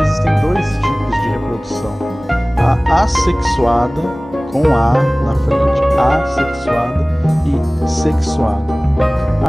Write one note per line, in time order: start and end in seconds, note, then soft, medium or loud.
0.00 0.24 G#1 medium
0.00 0.28 D#5 medium
0.27 0.41 G#2 medium
0.27 0.45 C4 medium
0.27 0.45 D#4 medium
0.27 0.45 G#4 medium
0.27 0.54 G5 medium
0.43 1.46 G#1 medium
0.55 0.73 C4 medium
0.55 0.74 D#4 medium
0.55 0.74 G#4 medium
0.55 0.86 G#5 medium
0.83 0.94 C4 medium
0.83 0.94 D#4 medium
0.83 0.94 G#4 medium
0.83 1.14 C6 medium
0.99 1.17 C4 medium
0.99 1.17 D#4 medium
0.99 1.17 G#4 medium
1.13 1.40 A#5 medium
1.28 1.37 C4 medium
1.28 1.37 D#4 medium
1.28 1.37 G#4 medium
1.41 1.60 C4 medium
1.41 1.60 D#4 medium
1.41 1.61 G#4 medium
1.70 1.89 C4 medium
1.70 1.89 D#4 medium
1.70 1.90 G#4 medium
2.00 2.30 C4 medium
2.00 2.30 D#4 medium
2.00 2.30 G#4 medium
2.29 2.57 A#1 medium
2.29 2.57 F5 medium
2.57 2.74 A#2 medium
2.57 2.77 C#4 medium
2.57 2.77 F4 medium
2.57 2.77 A#4 medium
2.57 2.88 G#5 medium
2.75 3.79 A#1 medium
2.86 3.06 C#4 medium
2.86 3.06 F4 medium
2.86 3.06 A#4 medium
2.86 3.17 A#5 medium
3.15 3.27 C#4 medium
3.15 3.27 F4 medium
3.15 3.27 A#4 medium
3.15 3.43 C6 medium
3.32 3.50 C#4 medium
3.32 3.50 F4 medium
3.32 3.50 A#4 medium
3.45 3.73 A#5 medium
3.61 3.70 C#4 medium
3.61 3.70 F4 medium
3.61 3.70 A#4 medium
3.75 3.94 C#4 medium
3.75 3.94 F4 medium
3.75 3.94 A#4 medium
4.03 4.22 C#4 medium
4.03 4.22 F4 medium
4.03 4.22 A#4 medium
4.33 4.62 C#4 medium
4.33 4.63 F4 medium
4.33 4.63 C#5 medium
4.63 4.89 C#2 medium
4.63 4.77 A#4 medium
4.92 5.05 C#3 medium
4.92 5.10 C#4 medium
4.92 5.10 F4 medium
4.92 5.10 G#4 medium
4.92 5.47 C5 medium
5.08 6.11 C#2 medium
5.21 5.39 C#4 medium
5.21 5.39 F4 medium
5.21 5.39 G#4 medium
5.50 5.59 C#4 medium
5.50 5.59 F4 medium
5.50 5.59 G#4 medium
5.50 5.58 C#5 medium
5.60 5.66 C#5 medium
5.65 5.82 C#4 medium
5.65 5.82 F4 medium
5.65 5.82 G4 medium
5.65 5.73 C#5 medium
5.75 5.81 C#5 medium
5.82 5.89 C#5 medium
5.91 6.02 C#4 medium
5.91 6.02 F4 medium
5.91 6.03 G#4 medium
5.91 5.97 C#5 medium
5.98 6.04 C#5 medium
6.08 6.26 C#4 medium
6.08 6.26 F4 medium
6.08 6.26 G4 medium
6.08 6.37 F5 medium
6.37 6.55 C#4 medium
6.37 6.55 F4 medium
6.37 6.55 G#4 medium
6.37 6.67 F5 medium
6.65 6.95 C#4 medium
6.65 6.95 F4 medium
6.65 6.95 G#4 medium
6.65 8.66 D#5 medium
6.95 7.21 D#2 medium
7.23 7.38 D#3 medium
7.23 7.42 A#3 medium
7.23 7.42 D#4 medium
7.23 7.42 G4 medium
7.39 8.43 D#2 medium
7.53 7.71 A#3 medium
7.53 7.72 D#4 medium
7.53 7.72 F4 medium
7.81 7.91 A#3 medium
7.81 7.91 D#4 medium
7.81 7.91 G4 medium
7.97 8.14 A#3 medium
7.97 8.14 D#4 medium
7.97 8.14 G4 medium
8.27 8.35 A#3 medium
8.27 8.35 D#4 medium
8.27 8.35 G4 medium
8.39 8.58 A#3 medium
8.39 8.58 D#4 medium
8.39 8.58 G4 medium
8.68 8.87 A#3 medium
8.68 8.87 D#4 medium
8.68 8.87 G4 medium
8.84 8.96 C#2 medium
8.97 9.12 C2 medium
8.97 9.27 A#3 medium
8.97 9.26 D#4 medium
8.97 9.26 G4 medium
8.97 9.46 C5 medium
9.01 9.46 D#5 medium
9.14 9.26 A#1 medium
9.28 9.46 G#1 loud
9.41 9.46 C4 medium
9.41 9.46 D#4 medium
9.41 9.46 G#4 medium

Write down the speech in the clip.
existem dois tipos de reprodução: a assexuada, com A na frente, assexuada e sexuada. A